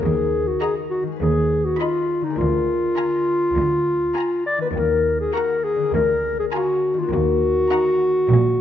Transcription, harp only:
Already playing: D#3 A#3 F#4 A#4
1.03 D#3
1.07 G#3
1.12 G#4
1.17 B4
2.21 D3
2.26 A#3
2.30 G#4
2.35 A#4
4.58 D#3
4.62 A#3
4.67 F#4
4.71 A#4
5.76 D3
5.80 A#3
5.84 G#4
5.89 A#4
6.94 D#3
6.99 A#3
7.03 F#4
7.07 A#4

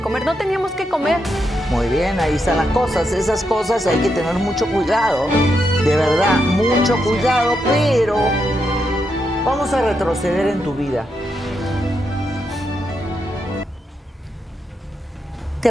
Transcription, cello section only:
Already playing: A4
0.56 F#4
1.04 G4
1.52 A4
1.99 B4
2.47 A4
3.42 F#4
4.37 E4
4.84 D4
5.31 B4
5.78 A4
6.25 F#4
6.72 E4
8.13 D4
8.61 G4
9.10 E4
9.60 D4
11.09 G2
12.53 F#2
13.48 G2

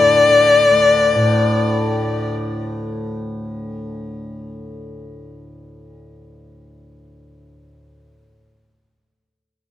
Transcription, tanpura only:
Already playing: D2 A2 D3
0.28 D3
0.71 D2
1.16 A2

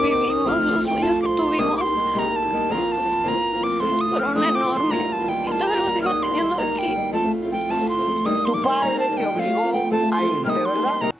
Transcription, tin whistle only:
0.10 D6
0.30 D#6
0.49 F6
0.87 G5
1.03 A5
1.22 C6 D6
1.59 D#6
1.77 C6 D6
2.15 C6
2.19 A#5
2.36 A5
2.72 A#5
2.92 A5
3.28 A#5
3.63 D6
3.80 C6
4.01 D#6
4.19 F6
4.36 D#6
4.55 D6
4.75 C6
4.91 A#5
5.12 A5
5.29 G5
5.47 C6
5.52 A5
5.67 A#5
6.02 F6
6.06 D#6
6.23 C6
6.59 A#5
6.79 G5
7.14 A5
7.52 G5
7.71 A5
7.89 C6
8.26 D#6
8.45 C6
8.54 D6
8.64 C6
8.82 A#5
9.00 A5
9.17 G5
9.35 G5
9.39 F5
9.73 G5
9.92 A5
10.12 C6
10.45 F6
10.49 D#6
10.65 C6
11.01 A#5

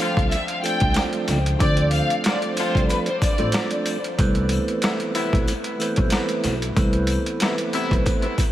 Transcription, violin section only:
0.00 F5
0.31 E5
0.49 F5
0.64 G5
1.60 D5
1.93 F5
2.27 D5
2.57 C5
2.89 B4
3.07 C5
3.21 D5

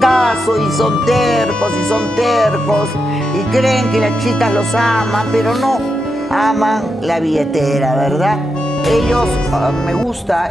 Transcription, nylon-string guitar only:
Already playing: G2 E4
0.10 F#4
0.34 E4
0.57 D3
0.80 E3
1.03 D3
1.27 E4
1.51 G#2
1.72 D4
1.97 E4
2.20 D4
2.45 D3
2.70 E3
2.95 D3
3.20 D4
3.46 A2
3.71 C#4
3.97 D4
4.22 C#4
4.48 A3
4.74 B3
5.00 A3
5.26 C#4
5.52 A3
5.79 C#4
6.05 D4
6.31 C#4
6.57 A3
6.83 B3
7.09 A3
7.35 C#4
7.60 D3
7.84 D4
8.08 F#3
8.32 F#4
8.54 F#3
8.78 D4
9.00 F#3
9.22 F#4
9.47 C#3
9.69 E4
9.91 A3

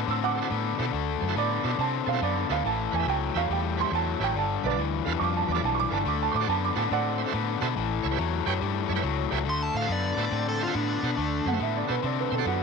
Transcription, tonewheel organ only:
0.35 A4 C5
0.42 E4 F#4 A4 C5
0.78 E4 F#4 A4 C5
1.21 A4 C5
1.28 E4 F#4 A4 C5
1.63 E4 F#4 A4 C5
2.06 A4 C5
2.13 E4 F#4 A4 C5
2.49 E4 F#4 A4 C5
2.92 B4 C#5
2.99 E4 G4 B4 E5
3.34 E4 G4 B4 E5
3.78 B4 C#5
3.84 E4 G4 B4 C#5
4.20 E4 G4 B4 C#5
4.63 B4 D5
4.70 F4 A4 B4 D5
5.05 F4 A4 B4 F5
5.47 B4 D5
5.55 F4 A4 B4 D5
5.90 F4 A4 B4 D5
6.32 C5 E5
6.40 F#4 A4 C5 D5
6.75 F#4 A4 C5 E5
7.18 C5 E5
7.26 F#4 A4 C5 E5
7.61 F#4 A4 C5 E5
8.03 C#5 E5
8.11 G4 B4 C#5 E5
8.46 G4 B4 C#5 G5
8.88 C#5 E5
8.96 G4 B4 C#5 E5
9.30 G4 B4 C#5 E5
9.74 C5 E5
9.81 F#4 A4 C5 E5
10.17 F#4 A4 C5 E5
10.59 C5 E5
10.67 F#4 A4 C5 E5
11.03 F#4 A4 C5 F#5
11.46 C5 E5
11.53 F#4 A4 C5 E5
11.87 F#4 A4 C5 E5
12.30 C5 E5
12.38 F#4 A4 C5 D5

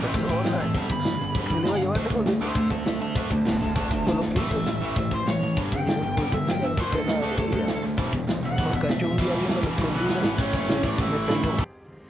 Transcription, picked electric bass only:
0.00 A1
0.14 A1
0.29 A1
0.45 A1
0.59 G#1
0.75 G1
0.90 G1
1.06 E2
1.21 G1
1.35 G1
1.50 G1
1.66 G1
1.95 D2
2.10 D2
2.26 D2
2.40 D2
2.55 D2
2.70 D2
2.86 D2
3.00 D2
3.15 D2
3.30 D2
3.46 B2
3.61 D2
3.75 D2
3.90 D2
4.05 D2
4.36 A1
4.50 A1
4.67 A1
4.81 A1
4.96 A1
5.11 A1
5.26 A1
5.41 A1
5.57 G1
5.72 G1
5.87 E2
6.01 G1
6.17 G1
6.32 G1
6.47 G1
6.77 D2
6.92 D2
7.07 D2
7.22 D2
7.38 D2
7.52 D2
7.68 D2
7.83 D2
7.98 E1
8.13 E1
8.28 D2
8.43 E1
8.59 E1
8.73 E1
8.88 E1
9.18 E1
9.34 E1
9.49 E1
9.63 E1
9.78 B1
9.93 B1
10.08 E1
10.23 G#1
10.38 A1
10.53 F#1
10.68 A1
10.84 A1
10.98 A1
11.13 A1
11.28 A1
11.59 A1

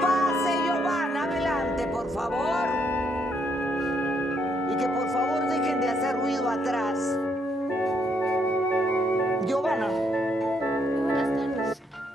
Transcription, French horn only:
Already playing: G#3
1.22 F#3
3.32 F3
4.38 F#3
5.47 B3
5.99 A3
6.52 C#4
7.70 F#4
9.66 E4
10.62 C#4
11.58 A3

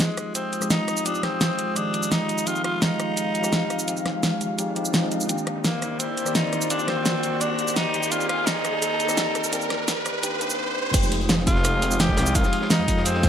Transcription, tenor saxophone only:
0.00 G#3
0.35 C4
0.70 D#4
1.06 D4
1.23 C4
1.76 D4
2.11 D#4
2.47 F4
2.64 F4
2.82 D#4
5.64 A#3
6.00 C4
6.35 D#4
6.70 D4
6.88 C4
7.41 D4
7.76 D#4
8.11 F4
8.29 F4
8.47 D#4
11.47 F4
12.00 G4
12.35 F4
12.70 D#4
13.06 C4

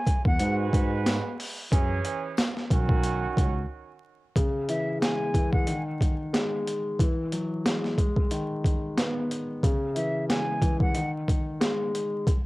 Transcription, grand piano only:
4.36 C#3
4.69 E3
5.01 G#3
5.34 E3
5.68 D#3
6.33 G#3
7.00 E3
7.32 F#3
7.65 G#3
7.98 G#3
8.31 D#3
8.97 B3
9.64 C#3
9.96 E3
10.29 G#3
10.61 E3
10.95 D#3
11.60 G#3

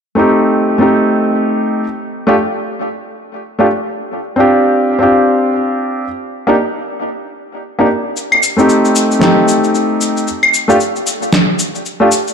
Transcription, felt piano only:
0.15 A3 C4 D#4 G4
0.78 A3 C4 D#4
0.82 G4
2.27 A3 D4 F4 G4
3.59 A3 D4 F4 G4
4.36 C4 D4 F4
4.40 G4
4.99 C4 D4 F4
5.03 G4
6.47 A#3 D4 D#4 G4
7.79 A#3 D4 D#4 G4
8.57 A3 C4 D#4 G4
9.19 A3 C4 D#4 G4
10.68 A3 D4 F4 G4
12.00 A3 D4 F4 G4

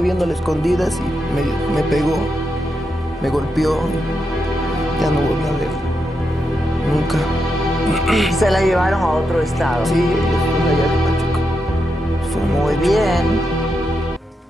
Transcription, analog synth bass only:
Already playing: E2
0.34 E2
0.70 E2
1.07 E3
1.43 E2
1.80 E3
2.17 E2
2.54 E2
2.90 E2
3.27 E2
3.63 E2
4.00 E3
4.36 E2
4.73 E3
5.09 E2
5.46 E2
5.83 E2
6.19 E2
6.56 E2
6.93 E3
7.29 E2
7.66 E3
8.03 E2
8.39 E2
8.76 E2
9.12 E2
9.48 E2
9.85 E3
10.21 E2
10.58 E3
10.95 E2
11.31 E2
11.68 E2
12.05 E2
12.42 E2
12.78 E3
13.15 E2
13.52 E3
13.88 E2

